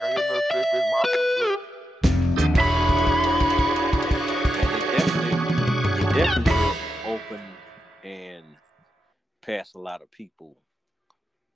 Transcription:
0.00 lead electric guitar E5
0.17 lead electric guitar D5
0.51 lead electric guitar E5
1.05 lead electric guitar B4
2.03 fingered electric bass F1, clean electric guitar F2 C3, kick, snare, closed hi-hat
2.36 fingered electric bass D#2, clean electric guitar F2 D3, tonewheel organ D#4 G4 A4 C5, closed hi-hat
2.54 fingered electric bass E1, clean electric guitar E3 D4 G#4, tonewheel organ D4 F#4 G#4 C#5, electric slide guitar E5, kick, crash
2.58 clean electric guitar C#5, lead electric guitar B5
2.89 kick, crash
2.98 crash
3.07 kick, crash
3.24 crash
3.40 kick, crash
3.50 crash
3.59 kick, crash
3.76 crash
3.93 kick, crash
4.02 crash
4.11 kick, crash
4.28 crash
4.45 kick, crash
4.54 crash
4.63 kick, crash
4.81 crash
4.98 snare
5.07 snare
5.15 high tom
5.32 high tom
5.50 high tom
5.58 mid tom
5.68 mid tom
5.85 mid tom
6.01 mid tom
6.10 mid tom
6.19 floor tom
6.36 floor tom
6.45 fingered electric bass E1, clean electric guitar E3 D4 G#4 C#5, tonewheel organ D4 F#4 G#4 C#5, electric slide guitar E5, kick, snare, crash
6.51 lead electric guitar B5

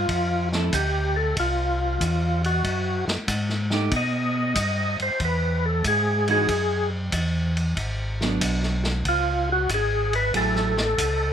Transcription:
Already playing: tonewheel organ F4
0.09 tonewheel organ F2, kick, ride
0.52 hollow-body jazz guitar F3 C4 E4 A4, snare
0.73 tonewheel organ D2 G4, kick, hi-hat pedal, ride
1.16 tonewheel organ A4
1.37 tonewheel organ C2 F4, kick, ride
2.00 tonewheel organ E2, kick, hi-hat pedal, ride
2.44 tonewheel organ F#4, ride
2.64 tonewheel organ F#2, kick, ride
3.07 tonewheel organ F#2, snare
3.27 tonewheel organ G#2, kick, hi-hat pedal, ride
3.49 snare
3.70 hollow-body jazz guitar A3 D#4 G4, snare
3.91 tonewheel organ B2, kick, ride
3.96 tonewheel organ D#5
4.55 tonewheel organ G2, kick, hi-hat pedal, ride
5.00 tonewheel organ G2 C5, ride
5.20 tonewheel organ E2, kick, ride
5.25 tonewheel organ B4
5.66 tonewheel organ A4
5.84 tonewheel organ G#2 G#4, kick, hi-hat pedal, ride
6.28 hollow-body jazz guitar E3 G#3 D#4 F#4, tonewheel organ G#4, ride
6.48 tonewheel organ F#2, kick, ride
7.12 tonewheel organ E2, kick, hi-hat pedal, ride
7.57 ride
7.77 tonewheel organ G#1, kick, ride
8.21 hollow-body jazz guitar F#3 B3 D4, snare
8.41 tonewheel organ B1, kick, hi-hat pedal, ride
8.63 snare
8.84 snare
9.05 tonewheel organ C#2 F4, kick, ride
9.52 tonewheel organ F#4
9.69 tonewheel organ G#1, kick, hi-hat pedal, ride
9.74 tonewheel organ G#4
10.13 tonewheel organ B4, ride
10.34 tonewheel organ A1 A4, hollow-body jazz guitar F#3 A3 E4 G#4, kick, ride
10.56 snare
10.77 snare
10.98 tonewheel organ C#2, kick, hi-hat pedal, ride

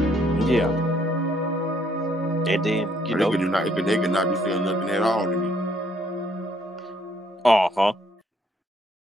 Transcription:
Already playing: synth keys C#2 D#3 E3 G#3 B3 D#4 F#4, ambient pad E3 C#4 B4 D#5
0.14 synth keys G#4
0.41 synth keys A#4
0.56 synth keys B4
2.84 ambient pad F#3 F4 C#5 D#5

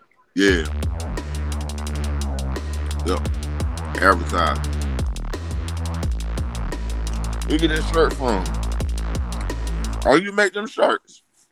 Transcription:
0.48 detuned saw bass D2, kick, closed hi-hat
0.57 closed hi-hat
0.65 closed hi-hat
0.83 detuned saw bass E2, kick, closed hi-hat
1.00 closed hi-hat
1.17 detuned saw bass D2, snare, closed hi-hat
1.35 closed hi-hat
1.52 closed hi-hat
1.61 closed hi-hat
1.69 closed hi-hat
1.78 closed hi-hat
1.87 closed hi-hat
1.95 closed hi-hat
2.04 closed hi-hat
2.14 detuned saw bass C#2
2.21 closed hi-hat
2.39 detuned saw bass C2, closed hi-hat
2.56 detuned saw bass D2, snare, closed hi-hat
2.73 closed hi-hat
2.91 closed hi-hat
2.99 closed hi-hat
3.08 closed hi-hat
3.17 closed hi-hat
3.25 detuned saw bass D2, kick, closed hi-hat
3.34 closed hi-hat
3.43 closed hi-hat
3.60 detuned saw bass E2, kick, closed hi-hat
3.77 closed hi-hat
3.95 detuned saw bass D2, snare, closed hi-hat
4.12 closed hi-hat
4.29 closed hi-hat
4.38 closed hi-hat
4.47 closed hi-hat
4.56 closed hi-hat
4.64 closed hi-hat
4.73 closed hi-hat
4.82 closed hi-hat
4.99 kick, closed hi-hat
5.16 closed hi-hat
5.33 detuned saw bass E2, snare, closed hi-hat
5.51 kick, closed hi-hat
5.68 closed hi-hat
5.77 closed hi-hat
5.86 closed hi-hat
5.94 closed hi-hat
6.03 detuned saw bass A1, kick, closed hi-hat
6.12 closed hi-hat
6.20 closed hi-hat
6.38 detuned saw bass A#1, kick, closed hi-hat
6.55 closed hi-hat
6.72 detuned saw bass A1, snare, closed hi-hat
6.90 closed hi-hat
7.07 closed hi-hat
7.16 closed hi-hat
7.24 closed hi-hat
7.33 closed hi-hat
7.42 closed hi-hat
7.50 closed hi-hat
7.59 closed hi-hat
7.69 detuned saw bass G#1
7.76 closed hi-hat
7.94 detuned saw bass G1, closed hi-hat
8.11 detuned saw bass A1, snare, closed hi-hat
8.28 closed hi-hat
8.46 closed hi-hat
8.54 closed hi-hat
8.63 closed hi-hat
8.72 closed hi-hat
8.80 detuned saw bass A1, kick, closed hi-hat
8.89 closed hi-hat
8.98 closed hi-hat
9.15 detuned saw bass A#1, kick, closed hi-hat
9.32 closed hi-hat
9.50 detuned saw bass A1, snare, closed hi-hat
9.67 closed hi-hat
9.84 closed hi-hat
9.93 closed hi-hat
10.02 closed hi-hat

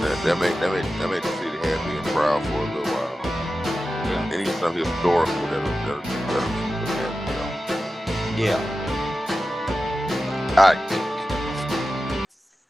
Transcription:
0.01 fingered electric bass E1, distorted electric guitar E2 E3, transistor combo organ G3 B3 E4 G4, kick, crash
0.21 fingered electric bass E1, distorted electric guitar E2
0.40 fingered electric bass D2, distorted electric guitar D3 D4, snare, tambourine, crash
0.82 fingered electric bass A1, distorted electric guitar A2 A3, kick, crash
0.99 transistor combo organ C#5
1.03 transistor combo organ D5
1.22 transistor combo organ B4, snare, tambourine, crash
1.45 transistor combo organ D5
1.61 fingered electric bass E1, distorted electric guitar E2 E3, transistor combo organ B4, kick, crash
1.80 fingered electric bass E1, transistor combo organ C#5 D5
1.86 distorted electric guitar E2
2.03 fingered electric bass D2, distorted electric guitar D3 D4, transistor combo organ B4, snare, tambourine, crash
2.24 transistor combo organ E4
2.44 fingered electric bass A1, distorted electric guitar A2 A3, kick, crash
2.84 snare, tambourine, crash
3.20 transistor combo organ B3 E4 B4 C#5
3.24 fingered electric bass E1, distorted electric guitar E2 E3, transistor combo organ D5 F#5, kick, crash
3.43 fingered electric bass E1, distorted electric guitar E2, transistor combo organ D4 B4
3.64 fingered electric bass D2, distorted electric guitar D3 D4, transistor combo organ E4 A4, snare, tambourine, crash
3.85 transistor combo organ B3 G4
4.04 fingered electric bass A1, distorted electric guitar A2 A3, kick, crash
4.44 snare, tambourine, crash
4.81 fingered electric bass E1, transistor combo organ C#5
4.85 distorted electric guitar E2 E3, transistor combo organ B4 D5, kick, crash
5.03 fingered electric bass E1, distorted electric guitar E2, transistor combo organ D4 B4
5.24 fingered electric bass D2, distorted electric guitar D3 D4, transistor combo organ E4 A4, snare, tambourine, crash
5.45 transistor combo organ G4
5.65 fingered electric bass A1, distorted electric guitar A2 A3, kick, crash
6.04 fingered electric bass B1, distorted electric guitar B2 B3, snare, tambourine
6.23 transistor combo organ C#5 D5
6.28 transistor combo organ B4, snare
6.38 snare
6.45 fingered electric bass A1, distorted electric guitar A2 A3, transistor combo organ A3 E4 A4 D5, kick, crash
6.65 fingered electric bass A1, distorted electric guitar A2
6.69 transistor combo organ G4 E5
6.86 fingered electric bass G1, distorted electric guitar G2 G3, transistor combo organ G4 E5, snare, tambourine, crash
7.03 transistor combo organ D#5
7.08 transistor combo organ E5
7.26 fingered electric bass D2, distorted electric guitar D3 D4, kick, crash
7.67 snare, tambourine, crash
8.06 fingered electric bass A1, distorted electric guitar A2 A3, kick, crash
8.28 fingered electric bass A1, distorted electric guitar A2
8.42 transistor combo organ D#5
8.46 fingered electric bass G1, distorted electric guitar G2 G3, transistor combo organ G4 E5, snare, tambourine, crash
8.68 transistor combo organ G4 E5
8.87 fingered electric bass D2, distorted electric guitar D3 D4, transistor combo organ A4 D5, kick, crash
9.06 transistor combo organ A4 D5
9.26 transistor combo organ D4 B4, snare, tambourine, crash
9.49 transistor combo organ D4 B4
9.67 fingered electric bass D2, distorted electric guitar D3 D4, transistor combo organ A3 D4 A4, kick, crash
9.86 fingered electric bass D2, distorted electric guitar D3
10.06 fingered electric bass C2, distorted electric guitar C3 C4, snare, tambourine, crash
10.27 transistor combo organ D#5
10.31 transistor combo organ G4 E5
10.48 fingered electric bass G2, distorted electric guitar G3 G4, transistor combo organ G4, kick, crash
10.53 transistor combo organ E5
10.71 transistor combo organ G4 E5
10.88 transistor combo organ A4 D5, snare, tambourine, crash
11.09 transistor combo organ A4 D5
11.29 fingered electric bass D2, distorted electric guitar D3 D4, transistor combo organ A4 D5, kick, crash
11.47 fingered electric bass D2, distorted electric guitar D3, transistor combo organ C#5
11.51 transistor combo organ D5
11.69 fingered electric bass C2, distorted electric guitar C3 C4, snare, tambourine, crash
12.09 fingered electric bass G2, distorted electric guitar G3 G4, kick, crash

